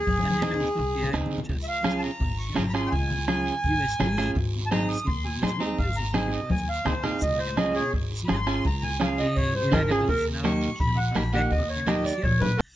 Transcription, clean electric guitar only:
0.42 0.68 C4 medium
0.42 0.68 D#4 medium
0.42 0.68 G#4 medium
1.13 1.39 C4 medium
1.13 1.39 D#4 medium
1.13 1.39 G#4 medium
1.84 2.10 C#4 medium
1.84 2.10 F4 medium
1.84 2.10 G#4 medium
2.56 2.63 C#4 medium
2.56 2.63 F4 medium
2.56 2.63 G#4 medium
2.74 2.93 C#4 medium
2.74 2.93 F4 medium
2.74 2.94 G#4 medium
3.28 3.53 C#4 medium
3.28 3.53 F4 medium
3.28 3.54 G#4 medium
4.00 4.06 C#4 medium
4.00 4.06 F4 medium
4.00 4.07 G#4 loud
4.18 4.36 C#4 medium
4.18 4.36 F4 medium
4.18 4.36 G#4 medium
4.71 4.97 C4 medium
4.71 4.97 D#4 medium
4.71 4.97 G#4 medium
5.43 5.49 C4 medium
5.43 5.49 D#4 medium
5.43 5.50 G#4 medium
5.60 5.79 C4 medium
5.60 5.80 D#4 medium
5.60 5.80 G#4 medium
6.14 6.39 C4 medium
6.14 6.39 D#4 medium
6.14 6.40 G#4 medium
6.85 6.92 C4 medium
6.85 6.92 D#4 medium
6.85 6.92 G#4 medium
7.04 7.22 C4 medium
7.04 7.22 D#4 medium
7.04 7.22 G#4 medium
7.57 7.83 C#4 medium
7.57 7.83 F4 medium
7.57 7.83 G#4 medium
8.28 8.35 C#4 medium
8.28 8.35 F4 medium
8.28 8.36 G#4 medium
8.47 8.66 C#4 medium
8.47 8.66 F4 medium
8.47 8.66 G#4 medium
9.00 9.25 C#4 medium
9.00 9.25 F4 medium
9.00 9.26 G#4 medium
9.72 9.78 C#4 medium
9.72 9.79 F4 medium
9.72 9.79 G#4 medium
9.91 10.08 C#4 medium
9.91 10.09 F4 medium
9.91 10.09 G#4 medium
10.44 10.69 A#3 medium
10.44 10.69 D#4 medium
10.44 10.69 G4 medium
11.15 11.22 A#3 medium
11.15 11.22 D#4 medium
11.15 11.22 G4 medium
11.33 11.52 A#3 medium
11.33 11.52 D#4 medium
11.33 11.53 G4 medium
11.87 12.12 A#3 medium
11.87 12.13 D#4 medium
11.87 12.13 G4 medium

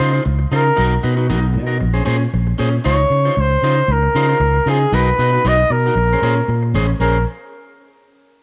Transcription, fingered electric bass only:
0.00 0.19 C#3 loud
0.26 0.45 C#2 loud
0.52 0.70 C#3 loud
0.78 0.97 B1 loud
1.04 1.31 B2 loud
1.30 1.57 B1 loud
1.55 1.83 B2 loud
1.81 2.00 A#1 medium
2.07 2.26 A#2 loud
2.34 2.52 A#1 loud
2.60 2.78 A#2 loud
2.86 3.04 C#2 loud
3.10 3.29 C#3 loud
3.37 3.56 C#2 loud
3.62 3.81 C#3 medium
3.88 4.07 C#2 loud
4.15 4.33 C#3 loud
4.40 4.59 C#2 loud
4.66 4.85 C#3 loud
4.92 5.11 B1 loud
5.19 5.37 B2 loud
5.45 5.63 B1 medium
5.70 5.89 B2 loud
5.95 6.14 A#1 loud
6.22 6.41 A#2 loud
6.48 6.76 A#2 loud
6.74 6.93 A1 loud
7.00 7.24 A#1 loud

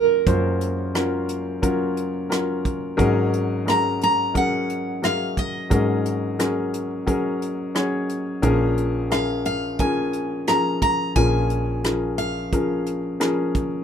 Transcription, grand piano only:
0.00 0.22 F#1 medium
0.00 0.22 F#2 medium
0.00 0.27 F#3 medium
0.00 0.27 C#4 medium
0.00 0.27 F4 medium
0.00 0.95 A#4 medium
0.27 2.95 F#1 medium
0.27 2.95 F#2 medium
0.27 0.72 F#3 medium
0.27 0.72 C#4 medium
0.27 0.72 F4 medium
0.27 0.72 C5 medium
0.94 1.40 F#3 medium
0.94 1.40 C#4 medium
0.94 1.40 F4 medium
0.94 1.40 A#4 medium
1.62 2.08 F#3 medium
1.62 2.08 C#4 medium
1.62 2.08 F4 medium
1.62 2.08 A#4 medium
2.29 2.76 F#3 medium
2.29 2.76 C#4 medium
2.29 2.76 F4 medium
2.29 2.76 A#4 medium
2.97 5.67 G#1 medium
2.97 5.66 G#2 medium
2.97 3.44 F#3 loud
2.97 3.44 C#4 medium
2.97 3.44 G#4 medium
2.97 3.44 A#4 loud
3.65 4.12 F#3 medium
3.65 4.12 C#4 medium
3.65 4.12 G#4 medium
3.65 4.12 A#4 medium
4.34 4.80 F#3 medium
4.34 4.80 C#4 medium
4.34 4.80 G#4 medium
4.34 4.80 A#4 medium
5.02 5.48 F#3 medium
5.02 5.48 C#4 medium
5.02 5.48 G#4 medium
5.02 5.48 A#4 medium
5.70 8.39 G#1 medium
5.70 8.39 G#2 medium
5.70 6.16 F#3 medium
5.70 6.16 C#4 medium
5.70 6.16 G#4 medium
5.70 6.16 A#4 medium
6.39 6.85 F#3 medium
6.39 6.85 C#4 medium
6.39 6.85 G#4 medium
6.39 6.85 A#4 medium
7.06 7.52 F#3 medium
7.06 7.53 C#4 medium
7.06 7.53 G#4 medium
7.06 7.53 A#4 medium
7.75 8.21 F#3 medium
7.75 8.21 C#4 medium
7.75 8.21 G#4 medium
7.75 8.21 C#5 medium
8.42 11.11 A#1 medium
8.42 11.11 A#2 medium
8.42 8.88 F3 loud
8.42 8.89 C#4 medium
8.42 8.89 G#4 medium
8.42 8.88 A#4 loud
9.10 9.57 F3 medium
9.10 9.57 C#4 medium
9.10 9.56 G#4 medium
9.10 9.57 A#4 medium
9.80 10.25 F3 medium
9.80 10.25 C#4 medium
9.80 10.25 G#4 medium
9.80 10.25 A#4 medium
10.49 10.94 F3 medium
10.49 10.94 C#4 medium
10.49 10.94 G#4 medium
10.49 10.94 A#4 medium
11.16 13.83 A#1 medium
11.16 13.83 A#2 medium
11.16 11.62 F3 medium
11.16 11.62 C#4 medium
11.16 11.62 G#4 medium
11.16 11.62 A#4 medium
11.84 12.30 F3 medium
11.84 12.30 C#4 medium
11.84 12.30 G#4 medium
11.84 12.30 A#4 medium
12.53 12.98 F3 medium
12.53 12.98 C#4 medium
12.53 12.98 G#4 medium
12.53 12.98 A#4 medium
13.20 13.66 F3 medium
13.20 13.66 C#4 medium
13.20 13.66 G#4 medium
13.20 13.66 A#4 medium

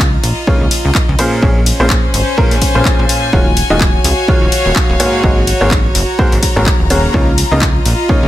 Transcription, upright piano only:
0.47 0.62 C#3 medium
0.47 0.62 A#3 medium
0.47 0.62 D#4 medium
0.47 0.62 F4 medium
0.47 0.62 C#5 loud
1.19 1.40 A#2 medium
1.19 1.40 A#3 medium
1.19 1.40 C#4 medium
1.19 1.40 G#4 medium
1.19 1.40 C5 medium
1.43 1.57 A#2 medium
1.43 1.57 A#3 medium
1.43 1.57 C#4 medium
1.43 1.57 G#4 medium
1.43 1.57 C#5 medium
1.80 1.92 A#2 medium
1.80 1.92 A#3 medium
1.80 1.92 C#4 medium
1.80 1.92 G#4 medium
1.80 1.92 C5 loud
2.38 2.52 A#2 loud
2.38 2.52 A#3 medium
2.38 2.52 C#4 medium
2.38 2.52 G#4 medium
2.38 2.52 A#4 loud
2.75 3.31 A#2 medium
2.75 3.31 A#3 medium
2.75 3.31 C#4 medium
2.75 3.31 G#4 medium
2.75 3.31 C5 medium
3.33 3.48 D#3 medium
3.33 3.48 G#3 medium
3.33 3.48 F4 medium
3.33 3.48 F#4 medium
3.33 3.48 C#5 loud
3.70 3.82 D#3 medium
3.70 3.82 G#3 medium
3.70 3.82 F4 medium
3.70 3.82 F#4 medium
3.70 3.82 D#5 loud
4.28 4.43 D#3 loud
4.28 4.43 G#3 medium
4.28 4.43 F4 medium
4.28 4.43 F#4 medium
4.28 4.43 C#5 loud
5.00 5.21 G#2 medium
5.00 5.21 A#3 medium
5.00 5.21 F#4 medium
5.00 5.21 G#4 medium
5.00 5.21 C#5 loud
5.23 5.38 G#2 medium
5.23 5.38 A#3 medium
5.23 5.38 F#4 medium
5.23 5.38 G#4 medium
5.23 5.38 D#5 medium
5.61 5.73 G#2 medium
5.61 5.73 A#3 medium
5.61 5.73 F#4 medium
5.61 5.73 G#4 medium
5.61 5.73 C#5 loud
6.19 6.33 G#2 medium
6.19 6.33 A#3 medium
6.19 6.33 F#4 medium
6.19 6.33 G#4 medium
6.19 6.33 C5 loud
6.56 6.68 G#2 medium
6.56 6.68 A#3 medium
6.56 6.68 F#4 medium
6.56 6.68 G#4 medium
6.56 6.68 C#5 medium
6.90 7.11 C#3 medium
6.90 7.11 A#3 medium
6.90 7.11 F#4 medium
6.90 7.11 G#4 medium
6.90 7.11 C#5 medium
7.14 7.29 C#3 medium
7.14 7.29 A#3 medium
7.14 7.29 D#4 medium
7.14 7.29 F4 medium
7.14 7.29 C#5 loud
7.52 7.63 C#3 medium
7.52 7.63 A#3 medium
7.52 7.63 D#4 medium
7.52 7.63 F4 medium
7.52 7.63 D#5 loud
8.09 8.24 C#3 medium
8.09 8.24 A#3 medium
8.09 8.24 D#4 medium
8.09 8.24 F4 medium
8.09 8.24 C#5 loud

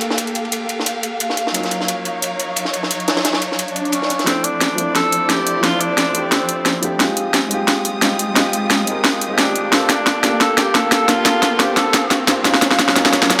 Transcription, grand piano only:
0.00 1.51 A#3 medium
0.00 1.52 D4 medium
0.00 1.53 F4 medium
0.00 1.53 G4 medium
0.00 1.54 A4 medium
1.52 4.24 F#3 medium
1.52 4.25 A#3 medium
1.52 4.25 C#4 medium
1.56 4.26 D#4 medium
1.56 4.27 F4 medium
4.24 4.74 F3 medium
4.24 4.75 A3 medium
4.24 4.76 C4 medium
4.28 4.77 D4 medium
4.28 4.78 E4 medium
4.75 5.26 F3 medium
4.75 5.27 A3 medium
4.75 5.27 C4 medium
4.80 5.28 D4 medium
4.80 5.29 E4 loud
5.28 5.59 F3 medium
5.28 5.60 A3 medium
5.28 5.62 C4 medium
5.28 5.62 D4 medium
5.28 5.62 E4 medium
5.61 6.10 F3 loud
5.61 6.12 A3 medium
5.61 6.13 C4 medium
5.65 6.13 D4 medium
5.65 6.14 E4 loud
6.12 6.79 F3 medium
6.12 6.80 A3 medium
6.12 6.81 C4 medium
6.16 6.82 D4 medium
6.16 6.82 G4 medium
6.81 6.97 F3 medium
6.81 6.98 A3 medium
6.81 6.97 C4 medium
6.81 6.98 D4 medium
6.81 6.99 G4 loud
6.97 7.47 G#3 medium
6.97 7.48 C4 medium
6.97 7.49 D#4 medium
7.01 7.50 F4 medium
7.01 7.51 G4 medium
7.48 7.99 G#3 medium
7.48 8.00 C4 medium
7.48 8.00 D#4 medium
7.53 8.01 F4 medium
7.53 8.02 G4 loud
8.01 8.32 G#3 medium
8.01 8.33 C4 medium
8.01 8.35 D#4 medium
8.01 8.35 F4 medium
8.01 8.35 G4 medium
8.34 8.83 G#3 loud
8.34 8.84 C4 medium
8.34 8.86 D#4 medium
8.38 8.86 F4 medium
8.38 8.87 G4 loud
8.84 9.26 G#3 medium
8.84 9.28 C4 medium
8.84 9.29 D#4 medium
8.89 9.29 F4 medium
8.89 9.30 A#4 medium
9.28 9.71 D#3 medium
9.28 9.69 G#3 medium
9.28 9.70 C4 medium
9.32 9.71 F4 medium
9.32 9.72 G4 medium
9.70 10.19 A#3 medium
9.70 10.21 D4 medium
9.70 10.22 F4 medium
9.74 10.23 G4 medium
9.74 10.23 A4 medium
10.21 10.72 A#3 medium
10.21 10.72 D4 medium
10.21 10.73 F4 medium
10.25 10.74 G4 medium
10.25 10.74 A4 medium
10.73 11.04 A#3 medium
10.73 11.06 D4 medium
10.73 11.07 F4 medium
10.73 11.07 G4 medium
10.73 11.08 A4 medium
11.06 11.56 A#3 loud
11.06 11.57 D4 medium
11.06 11.58 F4 medium
11.10 11.59 G4 medium
11.10 11.60 A4 loud
11.57 12.25 A#3 medium
11.57 12.26 D4 medium
11.57 12.26 F4 medium
11.62 12.27 G4 medium
11.62 12.28 C5 medium
12.27 12.42 A#3 medium
12.27 12.43 D4 medium
12.27 12.43 F4 medium
12.27 12.44 G4 medium
12.27 12.44 C5 loud
12.42 12.92 F#3 medium
12.42 12.93 A#3 medium
12.42 12.95 C#4 medium
12.47 12.95 D#4 medium
12.47 12.96 F4 loud
12.93 13.40 F#3 medium
12.93 13.40 A#3 medium
12.93 13.40 C#4 medium
12.97 13.40 D#4 medium
12.97 13.40 F4 loud

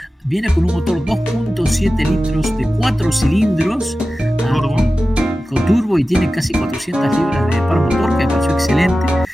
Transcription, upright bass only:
0.48 1.03 D#2 medium
1.07 1.62 A#1 medium
1.65 2.57 F1 medium
2.63 3.18 A1 medium
3.22 4.14 D#2 medium
4.19 4.74 A#1 medium
4.78 5.15 F1 medium
5.17 5.32 F2 medium
5.56 5.71 F2 medium
6.15 6.30 F2 medium
6.54 6.69 F2 medium
7.32 7.87 F2 medium
7.91 8.83 D#2 medium
8.88 9.25 D#2 medium

